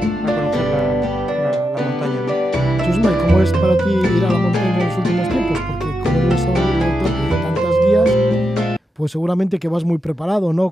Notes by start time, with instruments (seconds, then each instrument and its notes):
Already playing: cuban tres A4
0.01 upright bass G1, steel-string acoustic guitar D3 A3 D4 F4, high bongo, low bongo, high conga, claves, maracas
0.27 steel-string acoustic guitar A3 D4 F4, cuban tres D4, high bongo, high conga, maracas
0.52 steel-string acoustic guitar B2 D3 G3 B3 G4, cuban tres D4
1.02 steel-string acoustic guitar D3 G3 B3 G4, cuban tres G4
1.28 cuban tres D4
1.53 muted steel-string acoustic guitar stroke
1.77 steel-string acoustic guitar D3 G3 B3 G4, cuban tres B4
2.02 steel-string acoustic guitar D3 G3 B3 G4
2.28 steel-string acoustic guitar D3 G3 B3 G4, cuban tres D5
2.52 upright bass C2, steel-string acoustic guitar C3 E3 G3 D4 E4, high bongo, high conga, claves, maracas
2.78 steel-string acoustic guitar G3 D4 E4, cuban tres E5, high conga, maracas
3.03 steel-string acoustic guitar C3 E3 G3 D4 E4, cuban tres D5, high bongo, high conga, maracas
3.28 upright bass F2, steel-string acoustic guitar G3 D4 E4, cuban tres B4, high conga, low conga, claves, maracas
3.54 cuban tres C5, muted steel-string acoustic guitar stroke, high bongo, high conga, low conga, maracas
3.79 cuban tres B4, high conga, maracas
4.03 upright bass A#1, steel-string acoustic guitar F3 G3 C4 G4, cuban tres A4, high bongo, low bongo, high conga, claves, maracas
4.29 steel-string acoustic guitar G3 C4 G4, cuban tres G4, high conga, maracas
4.53 steel-string acoustic guitar F3 G#3 D4 F4, cuban tres G#4, high bongo, high conga, maracas
4.80 steel-string acoustic guitar G#3 D4 F4, cuban tres G4, high bongo, high conga, claves, maracas
5.05 steel-string acoustic guitar F3 G#3 D4 F4, cuban tres F4, high bongo, high conga, maracas
5.29 upright bass G1, steel-string acoustic guitar G#3 D4 F4, cuban tres E4, high bongo, high conga, maracas
5.55 cuban tres F4, muted steel-string acoustic guitar stroke, high bongo, high conga, claves, maracas
5.80 cuban tres F#4, high bongo, high conga, maracas
6.04 upright bass C2, steel-string acoustic guitar G3 B3 F4, cuban tres G4, high bongo, low bongo, high conga, maracas
6.30 steel-string acoustic guitar B3 F4, cuban tres A4, high conga, maracas
6.55 steel-string acoustic guitar C3 E3 G3 D4 E4, cuban tres G4, high bongo, high conga, claves, maracas
6.80 steel-string acoustic guitar G3 D4 E4, cuban tres G#4, high conga, maracas
7.05 steel-string acoustic guitar C3 E3 G3 D4 E4, cuban tres A4, high bongo, high conga, maracas
7.30 upright bass F2, steel-string acoustic guitar G3 D4 E4, cuban tres B4, high conga, low conga, claves, maracas
7.55 cuban tres C5, muted steel-string acoustic guitar stroke, high bongo, high conga, maracas
7.81 high conga, maracas
8.05 upright bass A#1, steel-string acoustic guitar F3 G3 C4 G4, high bongo, low bongo, high conga, claves, maracas
8.31 steel-string acoustic guitar G3 C4 G4, high conga, maracas
8.56 steel-string acoustic guitar F3 G#3 D4 F4, cuban tres E5, high bongo, high conga, maracas